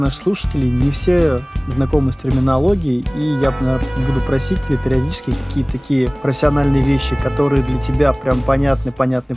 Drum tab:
HH |x-xxx-xxx-oxx-ox|x-xxx-xxx-xxx-ox|x-xxx-xxx-xxx-ox|
SD |----o-o-----o---|----o-------o---|----o-------o---|
BD |o-o-o-o-o-o-o-o-|o-o-o-o-o-o-o-o-|o-o-o-o-o-o-o-o-|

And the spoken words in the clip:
наших слушателей не все знакомы с терминологией, и я, наверное, буду просить тебя периодически какие-то такие профессиональные вещи, которые для тебя прям понятны, понятны,